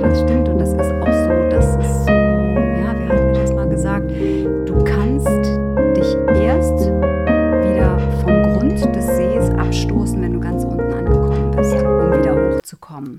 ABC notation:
X:1
M:3/4
L:1/16
Q:1/4=116
K:Bbdor
V:1 name="Grand piano"
c6 d2 e2 c2 | B4 e4 d4 | c8 z2 B2 | A4 d4 c2 B2 |
c6 d2 e2 c2 | B4 e4 d2 c2 | B8- B2 B2 | A4 d c A B c2 B2 |]
V:2 name="Grand piano"
E,,4 G,4 [B,E]4 | D,,4 A,4 [B,F]4 | C,,4 E,4 [EG]4 | D,,4 A,4 [DE]4 |
E,,4 G,4 [B,E]4 | D,,4 A,4 [B,F]4 | B,,,4 B,4 [CF]4 | D,,4 A,4 [DE]4 |]